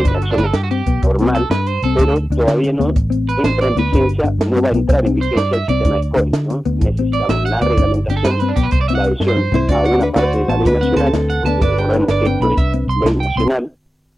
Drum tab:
HH |xxxxxxxxxxxx|xxxxxxxxxxxx|xxxxxxxxxxxx|xxxxxxxxxxxx|
SD |--oo-----o--|---o-----o--|---o-----o--|---o-----o--|
T2 |------------|------------|------------|------------|
FT |------------|------------|------------|------------|
BD |o----oo-----|o-----o-----|o-----o-----|o-----o-----|

HH |xxxxxxxxx---|xxxxxxxxxxxx|xxxxxxxxxxxx|
SD |---o-----o--|---o-----o--|---o-----o--|
T2 |----------o-|------------|------------|
FT |-----------o|------------|------------|
BD |o----oo-----|o-----o-----|o-----o-----|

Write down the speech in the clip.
infracciones normal, pero todavía no entra en vigencia y no va a entrar en vigencia el sistema de scoring, ¿no? Necesitamos la reglamentación, la adhesión a una parte de la ley nacional, porque recordemos que esto es ley nacional,